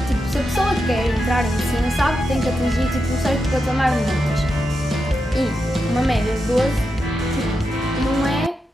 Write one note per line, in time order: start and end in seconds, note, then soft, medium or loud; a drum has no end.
0.00 0.11 C2 medium
0.00 0.11 C3 medium
0.00 0.12 G3 loud
0.00 0.12 C4 loud
0.00 0.12 G4 medium
0.12 0.33 C2 medium
0.12 0.32 C3 medium
0.12 0.33 G3 medium
0.12 0.33 C4 medium
0.12 0.33 G4 loud
0.12 kick medium
0.12 snare soft
0.12 open hi-hat medium
0.33 0.74 E1 medium
0.33 0.74 E2 loud
0.33 0.74 B2 loud
0.33 0.75 E3 loud
0.33 0.75 G#3 loud
0.33 0.76 B3 loud
0.33 0.77 G#4 loud
0.33 kick loud
0.33 crash loud
0.55 0.94 G#5 loud
0.55 open hi-hat medium
0.74 0.96 E1 medium
0.74 0.94 E2 medium
0.74 0.95 B2 medium
0.74 0.96 E3 medium
0.74 0.96 G#3 medium
0.74 0.97 B3 loud
0.74 0.96 G#4 medium
0.74 snare loud
0.74 open hi-hat medium
0.95 1.16 E1 loud
0.95 1.16 E2 medium
0.95 1.16 B2 medium
0.95 1.17 E3 medium
0.95 1.17 G#3 loud
0.95 1.18 B3 loud
0.95 1.18 G#4 medium
0.95 1.10 B5 loud
0.95 open hi-hat medium
1.06 1.20 A5 loud
1.06 kick loud
1.16 1.57 E1 medium
1.16 1.58 E2 loud
1.16 1.58 B2 loud
1.16 1.59 E3 loud
1.16 1.59 G#3 loud
1.16 1.59 B3 loud
1.16 1.60 G#4 loud
1.16 1.49 G#5 loud
1.16 kick medium
1.16 open hi-hat medium
1.38 open hi-hat medium
1.51 1.79 G#5 medium
1.58 1.79 E1 medium
1.58 1.78 E2 medium
1.58 1.78 B2 medium
1.58 1.79 E3 loud
1.58 1.79 G#3 medium
1.58 1.80 B3 loud
1.58 1.80 G#4 loud
1.58 snare loud
1.58 open hi-hat medium
1.79 1.99 E1 medium
1.79 1.99 E2 medium
1.79 1.99 B2 medium
1.79 2.01 E3 loud
1.79 2.00 G#3 medium
1.79 2.01 B3 loud
1.79 2.01 G#4 medium
1.79 kick medium
1.79 open hi-hat medium
1.83 2.37 G#5 loud
1.99 2.40 E1 medium
1.99 2.41 E2 loud
1.99 2.42 B2 loud
1.99 2.43 E3 loud
1.99 2.42 G#3 loud
1.99 2.43 B3 loud
1.99 2.44 G#4 loud
1.99 kick loud
1.99 open hi-hat medium
2.21 open hi-hat medium
2.35 2.65 E5 loud
2.41 2.62 E1 medium
2.41 2.61 E2 medium
2.41 2.62 B2 medium
2.41 2.63 E3 loud
2.41 2.62 G#3 medium
2.41 2.63 B3 medium
2.41 2.63 G#4 medium
2.41 snare loud
2.41 open hi-hat medium
2.62 2.82 E1 loud
2.62 2.82 E2 medium
2.62 2.83 B2 loud
2.62 2.84 E3 medium
2.62 2.84 G#3 loud
2.62 2.84 B3 loud
2.62 2.85 G#4 loud
2.62 open hi-hat medium
2.66 3.23 E5 loud
2.72 kick medium
2.82 3.23 E1 medium
2.82 3.23 E2 loud
2.82 3.24 B2 medium
2.82 3.25 E3 medium
2.82 3.24 G#3 loud
2.82 3.25 B3 loud
2.82 kick medium
2.82 open hi-hat medium
2.86 3.25 G#4 loud
3.04 open hi-hat medium
3.24 3.44 E1 medium
3.24 3.44 E2 medium
3.24 3.44 B2 medium
3.24 3.44 E3 medium
3.24 3.44 G#3 medium
3.24 3.45 B3 medium
3.24 3.45 G#4 medium
3.24 snare loud
3.24 open hi-hat medium
3.44 3.65 D2 loud
3.44 3.65 D3 loud
3.44 3.67 A3 loud
3.44 3.67 D4 loud
3.44 3.67 F4 loud
3.44 kick loud
3.44 snare soft
3.44 crash loud
3.66 4.07 D2 medium
3.66 4.06 D3 loud
3.66 4.08 A3 loud
3.66 4.07 D4 medium
3.66 4.08 F4 loud
3.87 open hi-hat medium
3.91 4.31 D5 loud
4.07 4.29 D2 loud
4.07 4.27 D3 medium
4.07 4.29 A3 medium
4.07 4.28 D4 medium
4.07 4.29 F4 loud
4.07 snare loud
4.07 open hi-hat medium
4.27 4.48 D2 loud
4.27 4.48 D3 medium
4.27 4.49 A3 medium
4.27 4.49 D4 loud
4.27 4.50 F4 loud
4.27 4.52 E5 loud
4.27 open hi-hat medium
4.38 kick medium
4.48 4.89 D2 medium
4.48 4.91 D3 loud
4.48 4.92 A3 loud
4.48 4.93 D4 loud
4.48 4.93 F4 loud
4.48 5.11 D5 loud
4.48 kick medium
4.48 open hi-hat medium
4.70 open hi-hat medium
4.90 5.10 D2 loud
4.90 5.09 D3 medium
4.90 5.11 A3 medium
4.90 5.11 D4 loud
4.90 5.12 F4 loud
4.90 snare loud
4.90 open hi-hat medium
5.11 5.31 B1 medium
5.11 5.31 D3 medium
5.11 5.31 A3 medium
5.11 5.31 D4 medium
5.11 5.32 F4 loud
5.11 6.53 C5 loud
5.11 kick medium
5.11 open hi-hat medium
5.32 5.72 A1 medium
5.32 5.73 A2 loud
5.32 5.74 E3 loud
5.32 5.74 A3 loud
5.32 5.75 C4 loud
5.32 5.75 E4 loud
5.32 kick loud
5.32 open hi-hat medium
5.53 open hi-hat medium
5.74 5.94 A1 medium
5.74 5.92 A2 medium
5.74 5.93 E3 medium
5.74 5.94 A3 medium
5.74 5.94 C4 medium
5.74 5.94 E4 loud
5.74 snare loud
5.74 open hi-hat medium
5.93 6.14 A1 loud
5.93 6.14 A2 medium
5.93 6.15 E3 medium
5.93 6.15 A3 medium
5.93 6.15 C4 medium
5.93 6.16 E4 loud
5.93 open hi-hat medium
6.05 kick loud
6.15 6.55 A1 medium
6.15 6.56 A2 medium
6.15 6.57 E3 loud
6.15 6.58 A3 loud
6.15 6.58 C4 loud
6.15 6.59 E4 loud
6.15 kick medium
6.15 open hi-hat medium
6.36 open hi-hat medium
6.57 6.77 A1 medium
6.57 6.75 A2 medium
6.57 6.76 E3 medium
6.57 6.76 A3 loud
6.57 6.77 C4 medium
6.57 6.77 E4 loud
6.57 snare loud
6.57 open hi-hat medium
6.77 6.97 A1 medium
6.77 6.97 A2 medium
6.77 6.97 E3 medium
6.77 6.97 A3 medium
6.77 6.98 C4 medium
6.77 6.98 E4 medium
6.77 kick medium
6.77 snare soft
6.77 open hi-hat medium
6.98 7.37 E1 medium
6.98 7.61 E2 medium
6.98 7.61 B2 medium
6.98 7.61 E3 medium
6.98 7.62 G3 medium
6.98 7.63 B3 medium
6.98 7.63 E4 medium
6.98 kick loud
6.98 closed hi-hat medium
7.19 7.29 B4 medium
7.19 closed hi-hat medium
7.30 7.35 B4 medium
7.30 closed hi-hat medium
7.40 7.60 G#1 medium
7.40 7.69 A4 medium
7.40 snare loud
7.40 closed hi-hat medium
7.61 7.80 A1 medium
7.61 8.46 A2 medium
7.61 8.46 E3 medium
7.61 8.46 A3 medium
7.61 8.46 C4 medium
7.61 8.46 E4 medium
7.61 kick loud
7.61 closed hi-hat medium
7.71 8.26 C5 loud
7.71 closed hi-hat medium
7.81 8.01 A1 medium
7.81 closed hi-hat medium
7.94 snare soft
8.02 8.22 A1 medium
8.02 kick medium
8.02 closed hi-hat medium
8.14 closed hi-hat medium
8.24 8.44 A1 medium
8.24 8.46 E5 loud
8.24 snare loud
8.24 closed hi-hat medium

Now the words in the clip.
Tipo, se a pessoa quer entrar em medicina, sabe que tem que atingir, tipo, um certo patamar de notas. E uma média de 12, tipo, não é